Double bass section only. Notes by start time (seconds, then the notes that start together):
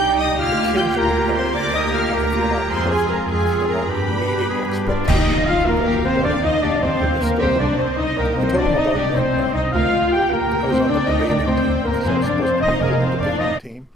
Already playing: C2
0.39 D2
0.96 D2
1.56 D2
2.14 D2
2.72 F2
3.30 F2
3.89 G2
4.48 G2
5.08 D#2
5.28 D#2
5.66 D#2
5.85 D#2
6.05 D#2
6.25 D#2
6.45 D#2
6.64 D#2
6.84 D#2
7.02 D#2
7.22 D#2
7.41 C2
7.60 C2
7.99 C2
8.19 C2
8.38 C2
8.58 C2
8.76 C2
8.95 C2
9.17 C2
9.35 C2
9.54 C2
9.74 D2
9.93 D2
10.32 D2
10.50 D2
10.71 D2
10.90 D2
11.10 D2
11.30 D2
11.48 D2
11.67 D2
11.86 D2
12.04 F1
12.24 F1
12.61 F1
12.81 F1
13.02 F1
13.21 F1
13.39 F1